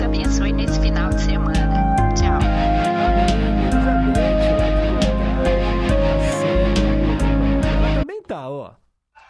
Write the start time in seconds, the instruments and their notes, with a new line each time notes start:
Already playing: analog synth bass G#1, pipe organ D#3 G#3 C#4, clean electric guitar D#4, soft synth lead A#4
0.24 analog synth bass G#1, clean electric guitar C#4, closed hi-hat
0.68 analog synth bass G#1, clean electric guitar D#4, kick, closed hi-hat
1.11 analog synth bass G#1, kick, closed hi-hat
1.55 analog synth bass G#1, soft synth lead G5, snare, closed hi-hat
1.76 high tom
1.98 analog synth bass G1, clean electric guitar F4, closed hi-hat, mid tom
2.20 floor tom
2.40 analog synth bass G#1, overdriven electric guitar G#2 D#3 G#3, pipe organ F3 C4, clean electric guitar D#4, kick, closed hi-hat
2.44 overdriven electric guitar C4 F4 G#4, soft synth lead F5
2.85 clean electric guitar F4, closed hi-hat
3.07 analog synth bass G#1
3.28 analog synth bass G#1, clean electric guitar D#4, snare, closed hi-hat
3.72 analog synth bass G#1, clean electric guitar C4, soft synth lead F5, closed hi-hat
4.14 analog synth bass G#1, overdriven electric guitar G#3 C4 F4, clean electric guitar D#4, kick, closed hi-hat
4.19 overdriven electric guitar G#4, soft synth lead D#5
4.59 analog synth bass G#1, kick, closed hi-hat
5.02 analog synth bass G#1, soft synth lead C5, snare, closed hi-hat
5.45 analog synth bass G1, overdriven electric guitar C4 F4 G#4, clean electric guitar F4, closed hi-hat
5.50 overdriven electric guitar G#3
5.87 analog synth bass G#1, overdriven electric guitar G#2 C#3 G#3, pipe organ D#3 C#4, clean electric guitar D#4, soft synth lead C#5, kick, closed hi-hat
5.92 overdriven electric guitar C#4 D#4 A#4
6.32 clean electric guitar F4, closed hi-hat
6.55 analog synth bass G#1
6.76 analog synth bass G#1, clean electric guitar D#4, snare, closed hi-hat
7.19 analog synth bass G#1, clean electric guitar C#4, closed hi-hat
7.62 analog synth bass G#1, overdriven electric guitar G#3 C#4 D#4, clean electric guitar D#4, kick, closed hi-hat
7.67 overdriven electric guitar A#4